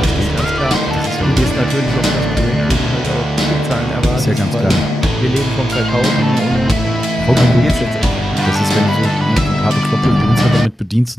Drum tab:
RD |x-x-x-x-x-x-x-x-|x-x-x-x-x-x-x-x-|x-x-x-x-x-x-x-x-|x-x-x-x-x-x-----|
SD |----o------oo---|----o-------o---|----o-------o---|----o---------oo|
T1 |----------------|----------------|----------------|------------o---|
T2 |----------------|----------------|----------------|-------------o--|
BD |o-------o-----o-|o-------o-----o-|--------o-----o-|o-------o-------|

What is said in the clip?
Verstehe das ist ganz auch. klar. Ist ja du logisch. gehst natürlich auf das Projekt, wo du halt auch Stückzahlen erwartest, ist ja ganz weil klar. wir leben vom Verkaufen und Vollkommen Darum logisch. letztendlich. Ne? Das ist, wenn du so, ne, so ein paar Bekloppte wie uns halt damit bedienst